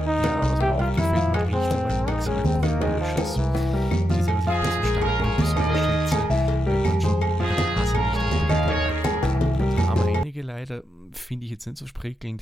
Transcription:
Already playing: fingered electric bass D#2, grand piano D#3 D#4 D#5
0.06 trombone D#4, high conga
0.23 grand piano G#3 G#4 A#4, high bongo, high conga, high timbale, short guiro, claves
0.42 fingered electric bass C2, high bongo, high conga, high timbale, short guiro
0.61 grand piano E3 E4 E5, trombone G4, high bongo, high conga, long guiro
0.79 grand piano G3 G4 A#4, trombone F4, high bongo, high conga, high timbale
0.97 fingered electric bass F2, trombone E4, high bongo, low bongo, high conga, high timbale, short guiro, claves
1.15 grand piano F3 F4 F5, high bongo, high conga, short guiro
1.34 trombone G#3, high bongo, high conga, high timbale, long guiro, claves
1.52 grand piano G#3 G#4 C5, trombone C4, high conga, high timbale
1.71 high bongo, high conga, short guiro
1.89 fingered electric bass A#1, grand piano G#3 G#4 A#4, high bongo, high conga, high timbale, short guiro
2.08 trombone D#4, high bongo, high conga, low conga, high timbale, long guiro, claves
2.26 grand piano G#3 G#4 A#4, trombone C#4, high bongo, high conga, low conga, high timbale
2.44 fingered electric bass D#2, trombone C4, high bongo, low bongo, high conga, low timbale, short guiro
2.63 grand piano D#3 D#4 D#5, trombone A#3, high bongo, high conga, high timbale, short guiro, claves
2.81 grand piano D#3 D#4 D#5, trombone G#3, high bongo, high timbale, long guiro
3.00 trombone F3, high conga
3.17 grand piano G#3 G#4 A#4, high bongo, high conga, high timbale, short guiro, claves
3.36 fingered electric bass C2, trombone E3, high bongo, high conga, short guiro
3.54 grand piano E3 E4 E5, high bongo, high conga, high timbale, long guiro
3.73 grand piano G3 G4 A#4, high bongo, high conga
3.91 fingered electric bass F2, high bongo, low bongo, high conga, low timbale, short guiro, claves
4.09 grand piano F3 F4 F5, high bongo, high conga, low timbale, short guiro
4.28 cowbell, high conga, low agogo, long guiro, claves
4.46 grand piano F3 F4 F5, trumpet section C4 D#4 G#4, high conga
4.64 cowbell, high conga, low timbale, low agogo, short guiro
4.83 fingered electric bass A#1, grand piano G#3 G#4 A#4, high conga, short guiro
5.01 trumpet section C#4 F4 A#4, cowbell, high conga, low conga, low agogo, long guiro, claves
5.20 grand piano G#3 G#4 A#4, trumpet section C#5, high conga, low conga
5.38 fingered electric bass D#2, trumpet section D#5, cowbell, high conga, low timbale, low agogo, short guiro
5.56 grand piano D#3 D#4 D#5, trumpet section G#4 A#4 D#5, cowbell, high conga, low agogo, short guiro, claves
5.74 grand piano D#3 D#4 D#5, cowbell, high conga, low agogo, long guiro
5.93 high conga, low agogo
6.11 grand piano G#3 G#4 A#4, cowbell, high conga, low timbale, low agogo, short guiro, claves
6.30 fingered electric bass C2, grand piano E3 E4 E5, high conga, short guiro
6.48 cowbell, high conga, low agogo, long guiro
6.66 grand piano G3 G4 A#4, high conga
6.85 fingered electric bass F2, cowbell, high conga, low timbale, low agogo, short guiro, claves
7.03 grand piano G#3 G#4 C5, high conga, short guiro
7.21 cowbell, high conga, low agogo, long guiro, claves
7.40 grand piano F3 F4 F5, trumpet section C4 D#4 G#4, high conga
7.58 cowbell, high conga, low timbale, low agogo, short guiro
7.76 fingered electric bass A#1, grand piano G#3 G#4 A#4, high conga, short guiro
7.95 trumpet section C#4 F4 A#4, cowbell, high conga, low conga, low agogo, long guiro, claves
8.13 grand piano G#3 G#4 A#4, trumpet section F4 G#4 C#5, high conga
8.31 fingered electric bass D#2, cowbell, high conga, low timbale, low agogo, short guiro
8.49 grand piano D#3 D#4 D#5, trumpet section F5, cowbell, high conga, low agogo, short guiro, claves
8.68 grand piano D#3 D#4 D#5, trumpet section G#4 A#4 C#5, cowbell, high conga, low agogo, long guiro
8.86 trumpet section C#4 G#4, high conga, low agogo
9.04 grand piano G#3 G#4 A#4, cowbell, high bongo, high conga, low timbale, low agogo, short guiro, claves
9.23 fingered electric bass C2, grand piano E3 E4 E5, high bongo, high conga, short guiro
9.41 cowbell, low bongo, high conga, low agogo, long guiro
9.59 grand piano G3 G4 A#4, low bongo
9.77 fingered electric bass F2, cowbell, low bongo, low conga, low timbale, low agogo, short guiro, claves
9.96 grand piano G#3 G#4 C5, low bongo, low conga, short guiro
10.14 cowbell, high conga, low agogo, long guiro, claves

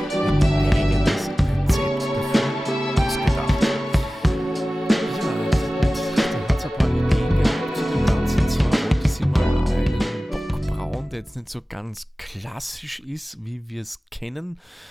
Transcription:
Already playing: string section B3 D4 G4
0.09 tine electric piano E3 G3, violin section D5 D6, closed hi-hat
0.14 tine electric piano D4 F#4
0.28 upright bass G1
0.41 violin section E5 E6, kick, closed hi-hat
0.72 violin section E5 E6, kick, closed hi-hat
0.92 closed hi-hat
1.05 snare, closed hi-hat
1.38 upright bass F#1, kick, closed hi-hat
1.68 tine electric piano C#3 A3 B3 G4, string section C#4 E4 A4, violin section C#5 C#6, kick, closed hi-hat
2.00 violin section C#5 C#6, closed hi-hat
2.34 snare, closed hi-hat
2.65 tine electric piano C#3 A3 B3 G4, violin section E5 E6, closed hi-hat
2.96 violin section G4 G5, kick, closed hi-hat
3.27 violin section C#5 C#6, kick, closed hi-hat
3.47 kick, snare, closed hi-hat
3.61 snare, closed hi-hat
3.93 kick, closed hi-hat
4.23 tine electric piano E3 A3 C#4 F#4, string section F#4 A4 C#5, kick, closed hi-hat
4.55 closed hi-hat
4.89 snare, closed hi-hat
5.21 tine electric piano E3 A3 C#4 F#4, closed hi-hat
5.52 kick, closed hi-hat
5.83 kick, closed hi-hat
6.03 closed hi-hat
6.16 snare, closed hi-hat
6.48 kick, closed hi-hat
6.80 upright bass E1, tine electric piano E3 B3 C#4 A4, string section E4 F#4 B4, kick, closed hi-hat
7.11 kick, closed hi-hat
7.31 upright bass F#1
7.44 snare, closed hi-hat
7.76 tine electric piano E3 B3 C#4 A4, open hi-hat
7.94 upright bass E1
8.07 kick, closed hi-hat
8.38 kick, closed hi-hat
8.58 kick, snare, closed hi-hat
8.71 snare, closed hi-hat
8.91 kick
9.04 kick, closed hi-hat
9.22 upright bass F#1
9.35 upright bass E1, tine electric piano E3 G3 D4 F#4, violin section B4 B5, kick, closed hi-hat
9.66 violin section B4 B5, closed hi-hat
9.86 upright bass E1, kick
10.00 snare, closed hi-hat
10.28 tine electric piano E3 G3 D4 F#4, violin section D5 D6, open hi-hat
10.50 upright bass G1, kick
10.62 violin section E5 E6, closed hi-hat
10.93 violin section E5 E6, kick, closed hi-hat
11.27 kick
11.46 kick
11.59 upright bass F#1, kick
11.78 kick

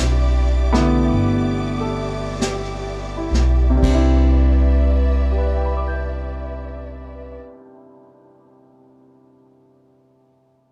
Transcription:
Already playing: upright bass B1, upright piano E3 G3 C4 D4 E4 B4, string section G4 D5 E5 D6
0.72 upright piano D3 E3 A3 B3 E4, snare
1.12 upright bass G1, brush sweep
1.80 upright piano A4
2.40 upright piano G4, snare, hi-hat pedal
3.17 upright piano E4
3.31 upright bass B1, snare
3.70 upright piano C3
3.76 upright piano G3
3.82 upright bass C2, upright piano C4, string section B4 D5 E5, kick, crash
3.88 upright piano D4
3.94 upright piano E4
5.31 upright piano G4
5.38 upright piano B4
5.46 upright piano D5
5.56 upright piano G5
5.65 upright piano B5
5.77 upright piano D6
5.88 upright piano G6

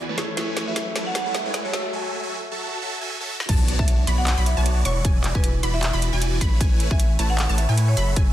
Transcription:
Already playing: felt piano E3 B3 G#4 D5, riser
0.09 sub bass A1, supersaw synth A3 E4 B4 C#5 A5
0.17 felt piano A3 E4 G#4 C#5, snare, closed hi-hat
0.35 sub bass A1, felt piano A3 E4 G#4 C#5, supersaw synth A3 E4 B4 C#5 G#5, snare, closed hi-hat
0.57 snare, closed hi-hat
0.67 sub bass A1, supersaw synth A3 E4 B4 C#5 G#5, marimba E5
0.76 snare, closed hi-hat
0.96 sub bass A1, supersaw synth A3 E4 B4 C#5 A5, snare, closed hi-hat
1.06 marimba F#5
1.15 marimba F#5, snare, closed hi-hat
1.26 sub bass A1, supersaw synth A3 E4 B4 C#5 A5
1.34 marimba E5, snare, closed hi-hat
1.45 sub bass A2, supersaw synth A3 E4 B4 C#5 G#5
1.54 snare, closed hi-hat
1.65 sub bass F#1, supersaw synth F#3 F#4 A4 E5 A5, marimba C#5
1.73 felt piano F#3 F#4 A4 E5, snare, closed hi-hat
1.93 supersaw synth F#3 F#4 A4 E5 G#5
2.23 supersaw synth F#3 F#4 A4 E5 G#5
2.51 supersaw synth F#3 F#4 A4 E5 A5
2.82 supersaw synth F#3 F#4 A4 E5 A5
3.01 supersaw synth F#3 F#4 A4 E5 G#5
3.10 high tom
3.21 supersaw synth F#3 F#4 A4 E5 A5, high tom
3.40 snare
3.49 sub bass B1, supersaw synth B3 F#4 C#5 D5 A5, synth pluck A5, kick, closed hi-hat, crash, impact
3.68 closed hi-hat
3.79 sub bass B1, supersaw synth B3 F#4 C#5 D5 A5, marimba E5, synth pluck A5, kick
3.88 closed hi-hat
4.07 sub bass B1, supersaw synth B3 F#4 C#5 D5 B5, synth pluck B5, closed hi-hat
4.18 marimba F#5
4.27 marimba F#5, clap, closed hi-hat
4.37 sub bass B1, supersaw synth B3 F#4 C#5 D5 B5, synth pluck B5
4.46 marimba E5, closed hi-hat
4.57 sub bass B1, supersaw synth B3 F#4 C#5 D5 A5, synth pluck A5
4.66 closed hi-hat
4.85 sub bass E1, supersaw synth E3 E4 F#4 D5 C#6, marimba C#5, synth pluck C#6, closed hi-hat
5.04 sub bass E1, supersaw synth E3 E4 F#4 D5 G#5, synth pluck G#5, kick, closed hi-hat
5.24 clap, closed hi-hat
5.35 sub bass E1, supersaw synth E3 E4 F#4 D5 G#5, marimba B4, synth pluck G#5, kick
5.44 marimba B4, closed hi-hat
5.63 sub bass E1, supersaw synth E3 E4 F#4 D5 B5, synth pluck B5, closed hi-hat
5.74 marimba E5
5.83 clap, closed hi-hat
5.93 sub bass E1, supersaw synth E3 E4 F#4 D5 B5, synth pluck B5
6.02 closed hi-hat
6.13 sub bass E1, supersaw synth E3 E4 F#4 D5 G#5, synth pluck G#5
6.22 closed hi-hat
6.41 sub bass A1, supersaw synth A3 E4 B4 C#5 B5, synth pluck B5, kick, closed hi-hat
6.61 sub bass A1, supersaw synth A3 E4 B4 C#5 G#5, synth pluck G#5, kick, closed hi-hat
6.80 closed hi-hat
6.91 sub bass A1, supersaw synth A3 E4 B4 C#5 G#5, marimba E5, synth pluck G#5, kick
7.00 closed hi-hat
7.19 sub bass A1, supersaw synth A3 E4 B4 C#5 A5, synth pluck A5, closed hi-hat
7.30 marimba F#5
7.39 clap, closed hi-hat
7.49 sub bass A1, supersaw synth A3 E4 B4 C#5 A5, synth pluck A5
7.58 marimba E5, closed hi-hat
7.69 sub bass A2, supersaw synth A3 E4 B4 C#5 G#5, synth pluck G#5
7.78 closed hi-hat
7.88 marimba C#5
7.97 sub bass F#1, supersaw synth F#3 F#4 A4 E5 B5, synth pluck B5, closed hi-hat
8.16 sub bass F#1, supersaw synth F#3 F#4 A4 E5 G#5, synth pluck G#5, kick, closed hi-hat

